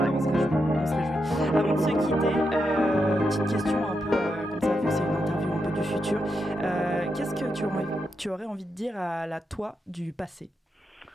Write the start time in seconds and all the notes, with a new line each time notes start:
Already playing: C#2 C#3 F3 G#3 C4
0.34 G#3 C4 C#4 F4 C5
0.51 D#2 D#3 G#3 C#4
0.75 G4 D#5 F5
0.92 C5 G5 G#5
1.14 G#4 F5 G#5
1.30 D#2 D#3 C4 D#4
1.53 G#3 C4 D#4 G#4
1.93 C4 D#4 F4
2.10 D#2 D#3 G3 A#3 D#4 G4
2.34 A#3 D#4 G4
2.52 A#4
2.76 A#3 C4 D#4 G4 G#4
2.93 G#1 G#2 C4 G4
3.20 G#3 C4 D#4 G4 C5
3.65 G#3 C4 D#4 G4 D#5
4.12 G#3 C4 D#4 G4 A#4
4.62 G#3 C4 D#4 G4 C5
4.83 G#1 D#3 G#3 C4 D#4 G4
4.87 C5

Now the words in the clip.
bah on se réjouit, on se réjouit. Avant de se quitter, euh, petite question un peu euh, comme ça, vu que c'est une interview un peu du futur. Euh, qu'est-ce que tu aurais, tu aurais envie de dire à la toi du passé?